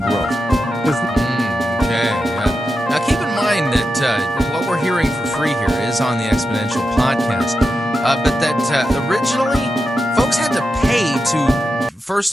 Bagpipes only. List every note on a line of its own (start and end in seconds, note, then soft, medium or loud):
0.00 11.89 A#2 medium
0.00 11.89 A#3 medium
0.07 0.24 D#5 loud
0.24 0.28 F5 medium
0.28 0.49 D5 medium
0.49 0.64 C5 medium
0.64 0.72 C5 medium
0.64 0.67 D5 medium
0.72 0.88 A#4 medium
0.88 0.92 F5 loud
0.92 1.08 D5 loud
1.08 1.14 D#5 medium
1.14 1.80 D5 loud
1.80 2.11 A#4 medium
2.11 2.22 C5 medium
2.22 2.38 A#4 medium
2.38 2.44 F5 medium
2.44 2.76 D#5 loud
2.76 2.86 D5 medium
2.86 3.08 C5 medium
3.08 3.37 D5 medium
3.37 3.52 D#5 medium
3.37 3.40 F5 medium
3.52 3.67 D5 loud
3.67 3.72 D#5 medium
3.72 4.38 D5 medium
4.38 4.69 A#4 medium
4.69 4.80 C5 medium
4.80 5.34 A#4 medium
5.34 5.45 D#5 medium
5.45 5.66 D5 medium
5.66 6.72 A#4 medium
6.72 6.76 D5 medium
6.76 6.97 C5 medium
6.97 7.30 D5 medium
7.30 7.40 F5 medium
7.40 7.58 D#5 loud
7.58 7.62 F5 loud
7.62 7.94 D5 loud
7.94 8.05 F5 loud
8.05 8.26 D#5 medium
8.26 8.48 D5 loud
8.48 8.69 C5 medium
8.69 8.85 A#4 medium
8.85 8.90 C5 medium
8.90 9.12 A#4 medium
9.12 9.32 C5 medium
9.32 9.37 D5 medium
9.37 9.43 C5 medium
9.43 9.46 D5 loud
9.43 9.54 F5 medium
9.54 9.86 D#5 loud
9.86 9.97 D5 medium
9.97 10.18 F5 loud
10.18 10.50 D#5 loud
10.50 10.61 D5 medium
10.61 10.83 C5 medium
10.83 11.14 D5 loud
11.14 11.26 A#4 medium
11.26 11.46 C5 loud
11.46 11.89 D5 medium